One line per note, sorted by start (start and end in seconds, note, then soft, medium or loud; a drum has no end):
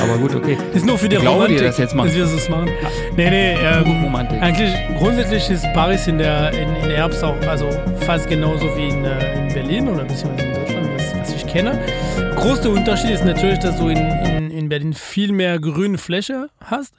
0.00 0.14 F#2 medium
0.00 0.88 D#3 medium
0.00 0.89 F#3 medium
0.00 14.39 A#3 medium
0.00 0.55 F#4 medium
0.00 3.07 F#4 medium
0.00 14.39 A#4 medium
0.14 0.29 A#2 medium
0.14 cabasa soft
0.29 0.35 C#3 medium
0.29 cabasa medium
0.44 0.58 D#3 medium
0.44 cabasa soft
0.59 0.73 F#3 loud
0.59 high conga soft
0.59 cabasa medium
0.74 0.80 A#2 medium
0.74 cabasa soft
0.88 10.36 D#1 medium
0.88 1.03 D#2 medium
0.88 14.39 C#3 medium
0.88 1.18 C#5 medium
0.88 14.39 F#5 medium
0.88 cabasa medium
1.03 1.18 F#2 medium
1.03 cabasa soft
1.11 14.39 D#4 medium
1.15 1.24 D#2 loud
1.15 14.39 F#3 medium
1.15 high conga soft
1.15 cabasa medium
1.19 1.49 C5 medium
1.33 1.47 A#2 medium
1.33 cabasa soft
1.48 1.58 D#2 medium
1.48 1.95 D#5 medium
1.48 cabasa medium
1.63 1.69 F#2 medium
1.63 cabasa soft
1.78 1.84 D#3 medium
1.78 cabasa medium
1.92 2.07 D#2 medium
1.92 2.08 C#5 medium
1.92 high conga soft
1.92 cabasa soft
2.07 2.22 F#2 medium
2.07 2.37 C#5 medium
2.07 cabasa medium
2.22 2.28 D#2 loud
2.22 cabasa soft
2.37 2.51 A#2 medium
2.37 2.66 C5 medium
2.37 cabasa medium
2.52 2.62 D#2 medium
2.52 cabasa soft
2.67 2.73 F#2 loud
2.67 3.08 A#4 medium
2.67 high conga soft
2.67 cabasa medium
2.82 2.88 D#3 medium
2.82 cabasa soft
2.96 3.11 D#2 medium
2.96 cabasa medium
3.11 3.26 F#2 medium
3.11 cabasa soft
3.26 3.32 D#2 loud
3.26 3.56 F5 loud
3.26 cabasa medium
3.41 3.55 A#2 medium
3.41 high conga soft
3.41 cabasa soft
3.56 3.66 D#2 medium
3.56 3.85 D#5 medium
3.56 cabasa medium
3.71 3.77 F#2 loud
3.71 cabasa soft
3.85 3.92 D#3 medium
3.85 4.45 F#5 loud
3.85 cabasa medium
4.00 4.15 D#2 medium
4.00 cabasa soft
4.15 4.29 F#2 medium
4.15 high conga soft
4.15 cabasa medium
4.30 4.36 D#2 loud
4.30 cabasa soft
4.45 4.59 A#2 medium
4.45 4.76 F5 loud
4.45 cabasa medium
4.59 4.70 D#2 medium
4.59 cabasa soft
4.74 4.81 F#2 medium
4.74 5.04 D#5 loud
4.74 cabasa medium
4.89 4.95 D#3 medium
4.89 high conga soft
4.89 cabasa soft
5.04 5.18 D#2 medium
5.04 5.46 C#5 loud
5.04 cabasa medium
5.19 5.33 F#2 medium
5.19 cabasa soft
5.34 5.40 D#2 medium
5.34 cabasa medium
5.49 5.63 A#2 medium
5.49 cabasa soft
5.63 5.74 D#2 medium
5.63 5.95 F5 loud
5.63 high conga soft
5.63 cabasa medium
5.78 5.85 F#2 loud
5.78 cabasa soft
5.93 5.99 D#3 medium
5.93 6.24 D#5 medium
5.93 cabasa medium
6.08 6.22 D#2 medium
6.08 cabasa soft
6.23 6.37 F#2 medium
6.23 6.53 C#5 medium
6.23 cabasa medium
6.38 6.44 D#2 medium
6.38 high conga soft
6.38 cabasa soft
6.53 6.67 A#2 medium
6.53 6.84 C5 medium
6.53 cabasa medium
6.67 6.78 D#2 medium
6.67 cabasa soft
6.82 6.88 F#2 medium
6.82 7.44 A#4 medium
6.82 cabasa medium
6.97 7.03 D#3 medium
6.97 cabasa soft
7.12 7.26 D#2 medium
7.12 high conga soft
7.12 cabasa medium
7.27 7.41 F#2 medium
7.27 cabasa soft
7.42 7.48 D#2 loud
7.42 7.84 C#5 medium
7.42 cabasa medium
7.56 7.71 A#2 medium
7.56 cabasa soft
7.71 7.82 D#2 medium
7.71 cabasa medium
7.86 7.92 F#2 loud
7.86 high conga soft
7.86 cabasa soft
8.01 8.07 D#3 medium
8.01 8.31 C#5 loud
8.01 cabasa medium
8.16 8.30 D#2 medium
8.16 cabasa soft
8.31 8.45 F#2 medium
8.31 8.61 C5 medium
8.31 cabasa medium
8.45 8.52 D#2 loud
8.45 cabasa soft
8.60 8.75 A#2 medium
8.60 9.05 C#5 medium
8.60 high conga soft
8.60 cabasa medium
8.75 8.86 D#2 medium
8.75 cabasa soft
8.90 8.96 F#2 medium
8.90 cabasa medium
9.05 9.11 D#3 medium
9.05 9.20 C5 medium
9.05 cabasa soft
9.20 9.34 D#2 medium
9.20 10.05 D#5 medium
9.20 cabasa medium
9.35 9.49 F#2 medium
9.35 high conga soft
9.35 cabasa soft
9.50 9.60 D#2 medium
9.50 cabasa medium
9.65 9.75 C#3 medium
9.65 cabasa soft
9.80 9.90 D#2 loud
9.80 cabasa medium
9.95 10.05 D#3 medium
9.95 cabasa soft
10.09 10.19 C#3 medium
10.09 high conga soft
10.09 cabasa medium
10.24 10.34 D#3 medium
10.24 cabasa soft
10.39 14.39 D#1 medium
10.39 10.53 D#2 medium
10.39 10.69 C#5 loud
10.39 cabasa medium
10.54 10.68 F#2 medium
10.54 cabasa soft
10.69 10.83 A#2 loud
10.69 10.97 C5 medium
10.69 high conga soft
10.69 cabasa medium
10.83 10.98 A#2 medium
10.83 cabasa soft
10.98 11.09 D#2 medium
10.98 11.58 D#5 medium
10.98 cabasa medium
11.13 11.19 F#2 medium
11.13 cabasa soft
11.28 11.34 D#3 medium
11.28 cabasa medium
11.43 11.57 D#2 medium
11.43 high conga soft
11.43 cabasa soft
11.58 11.72 F#2 medium
11.58 11.87 C#5 medium
11.58 cabasa medium
11.73 11.87 A#2 loud
11.73 cabasa soft
11.87 12.02 A#2 medium
11.87 12.18 C5 medium
11.87 cabasa medium
12.02 12.12 D#2 medium
12.02 cabasa soft
12.17 12.23 F#2 loud
12.17 12.59 A#4 medium
12.17 high conga soft
12.17 cabasa medium
12.32 12.38 D#3 medium
12.32 cabasa soft
12.47 12.61 D#2 medium
12.47 cabasa medium
12.61 12.76 F#2 medium
12.61 cabasa soft
12.76 12.90 A#2 loud
12.76 13.07 F5 loud
12.76 cabasa medium
12.91 13.06 A#2 medium
12.91 high conga soft
12.91 cabasa soft
13.06 13.16 D#2 medium
13.06 13.37 D#5 medium
13.06 cabasa medium
13.21 13.27 F#2 loud
13.21 cabasa soft
13.35 13.42 D#3 medium
13.35 13.96 F#5 loud
13.35 cabasa medium
13.51 13.65 D#2 medium
13.51 cabasa soft
13.65 13.80 F#2 medium
13.65 high conga soft
13.65 cabasa medium
13.80 13.94 A#2 loud
13.80 cabasa soft
13.95 14.09 A#2 medium
13.95 14.26 F5 loud
13.95 cabasa medium
14.10 14.20 D#2 medium
14.10 cabasa soft
14.25 14.31 F#2 loud
14.25 14.39 D#5 loud
14.25 cabasa medium